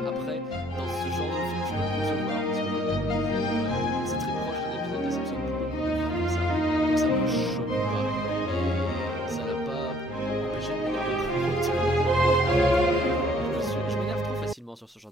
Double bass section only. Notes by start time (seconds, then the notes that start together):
0.53 F1
1.72 G1
2.89 G1
3.69 F1
4.10 D#2
5.31 C2
5.71 D#2
6.11 F2
6.50 D#2
7.10 C2
7.29 A#1
7.69 G#1
8.09 G#1
8.48 F2
8.89 D#2
9.29 D#2
9.69 D#2
10.10 G#1
10.50 G#1
10.89 G#1
11.28 F1
11.68 F1
12.07 F1
12.46 C#2
12.85 D#2
13.64 G#1